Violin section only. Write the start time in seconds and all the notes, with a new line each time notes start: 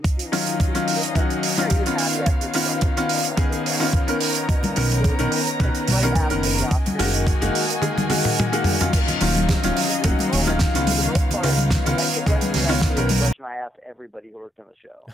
0.05 C#4 D#4 D#5 F5
1.99 B3 D#4 C#5
4.21 A#5
6.72 A#3 F#4 D#5 G#5
8.94 C#4 D#4 D#5 F5
10.88 B3 D#4 C#5
13.10 D#4 A#5